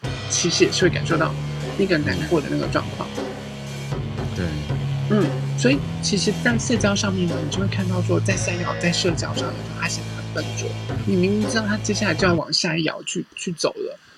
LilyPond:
<<
  \new Staff \with { instrumentName = "Distorted electric guitar" } { \clef bass \time 4/4 \key cis \minor \tempo 4 = 58 cis,8. d,4.~ d,16 cis,4~ cis,16 d,16~ | d,8 cis,4 e,8. cis,16 gis,8. a,8. | a,8. a,4.~ a,16 a,4~ a,16 a,16 | }
  \new Staff \with { instrumentName = "Distorted electric guitar" } { \clef bass \time 4/4 \key cis \minor cis,8. d,4.~ d,16 cis,4~ cis,16 d,16~ | d,8 cis,4 e,8. cis,16 gis,8. a,8. | a,8. a,4.~ a,16 a,4~ a,16 a,16 | }
  \new Staff \with { instrumentName = "Fingered electric bass" } { \clef bass \time 4/4 \key cis \minor cis,,8. d,,4.~ d,,16 cis,,4~ cis,,16 d,,16~ | d,,8 cis,,4 e,,8. cis,,16 gis,,8. a,,8. | a,,8. a,,4.~ a,,16 a,,4~ a,,16 a,,16 | }
  \new DrumStaff \with { instrumentName = "Drums" } \drummode { \time 4/4 <cymc bd>8 hho16 bd16 <hho sn>8 <hho sn>8 hho8 <hho bd>8 <hho sn>8 hho16 bd16 | <hho bd>8 <hho bd>8 <hho sn>8 <hho bd>8 hho16 bd16 <hho bd>8 <hho sn>16 bd16 hho8 | <cymc bd>8 hho16 bd16 <hho sn>8 hho8 hho8 <hho bd>8 <hho sn>8 hho16 bd16 | }
>>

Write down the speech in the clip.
其实也是会感受到那个难过的那个状况。对，嗯，所以其实，在社交上面呢，你就会看到说，在三爻在社交上的时候，他显得很笨拙。你明明知道他接下来就要往下一爻去去走了，